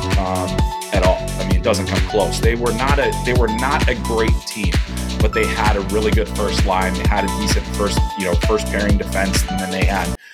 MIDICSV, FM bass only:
0, 0, Header, 1, 2, 480
1, 0, Start_track
1, 0, Tempo, 461538
1, 1569, Time_signature, 4, 2, 24, 8
1, 10560, End_track
2, 0, Start_track
2, 0, Title_t, "FM bass"
2, 0, Program_c, 0, 39
2, 22, Note_on_c, 0, 42, 98
2, 240, Note_off_c, 0, 42, 0
2, 262, Note_on_c, 0, 42, 100
2, 480, Note_off_c, 0, 42, 0
2, 501, Note_on_c, 0, 30, 95
2, 720, Note_off_c, 0, 30, 0
2, 1221, Note_on_c, 0, 30, 98
2, 1680, Note_off_c, 0, 30, 0
2, 1701, Note_on_c, 0, 42, 97
2, 1920, Note_off_c, 0, 42, 0
2, 1942, Note_on_c, 0, 42, 98
2, 2160, Note_off_c, 0, 42, 0
2, 2182, Note_on_c, 0, 28, 92
2, 2272, Note_off_c, 0, 28, 0
2, 2290, Note_on_c, 0, 30, 95
2, 2513, Note_off_c, 0, 30, 0
2, 2901, Note_on_c, 0, 30, 99
2, 3120, Note_off_c, 0, 30, 0
2, 3140, Note_on_c, 0, 30, 96
2, 3472, Note_off_c, 0, 30, 0
2, 3489, Note_on_c, 0, 35, 92
2, 3840, Note_off_c, 0, 35, 0
2, 3860, Note_on_c, 0, 35, 96
2, 4080, Note_off_c, 0, 35, 0
2, 4100, Note_on_c, 0, 35, 97
2, 4320, Note_off_c, 0, 35, 0
2, 4340, Note_on_c, 0, 35, 93
2, 4560, Note_off_c, 0, 35, 0
2, 5062, Note_on_c, 0, 35, 98
2, 5521, Note_off_c, 0, 35, 0
2, 5541, Note_on_c, 0, 35, 99
2, 5760, Note_off_c, 0, 35, 0
2, 5780, Note_on_c, 0, 35, 93
2, 6000, Note_off_c, 0, 35, 0
2, 6020, Note_on_c, 0, 33, 98
2, 6112, Note_off_c, 0, 33, 0
2, 6129, Note_on_c, 0, 35, 94
2, 6480, Note_off_c, 0, 35, 0
2, 6500, Note_on_c, 0, 35, 93
2, 6720, Note_off_c, 0, 35, 0
2, 6741, Note_on_c, 0, 35, 96
2, 6960, Note_off_c, 0, 35, 0
2, 6981, Note_on_c, 0, 35, 93
2, 7312, Note_off_c, 0, 35, 0
2, 7701, Note_on_c, 0, 35, 97
2, 7920, Note_off_c, 0, 35, 0
2, 7940, Note_on_c, 0, 35, 98
2, 8160, Note_off_c, 0, 35, 0
2, 8181, Note_on_c, 0, 35, 96
2, 8400, Note_off_c, 0, 35, 0
2, 8902, Note_on_c, 0, 35, 96
2, 9360, Note_off_c, 0, 35, 0
2, 9381, Note_on_c, 0, 35, 98
2, 9600, Note_off_c, 0, 35, 0
2, 9621, Note_on_c, 0, 35, 97
2, 9840, Note_off_c, 0, 35, 0
2, 9860, Note_on_c, 0, 33, 100
2, 9952, Note_off_c, 0, 33, 0
2, 10209, Note_on_c, 0, 35, 98
2, 10432, Note_off_c, 0, 35, 0
2, 10448, Note_on_c, 0, 35, 94
2, 10559, Note_off_c, 0, 35, 0
2, 10560, End_track
0, 0, End_of_file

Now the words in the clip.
Um, at all. I mean, it doesn't come close. They were not a they were not a great team, but they had a really good first line. They had a decent first, you know, first pairing defense, and then they had